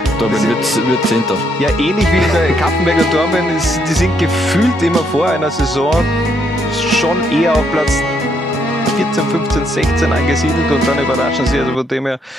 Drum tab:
HH |xxxxxx|xxxxxx|xxxxxx|xxxxxx|
SD |---oo-|---o--|---o--|---o--|
BD |o----o|o----o|o----o|o----o|

HH |xxxxxx|xxxxxx|
SD |---oo-|---o--|
BD |o----o|o----o|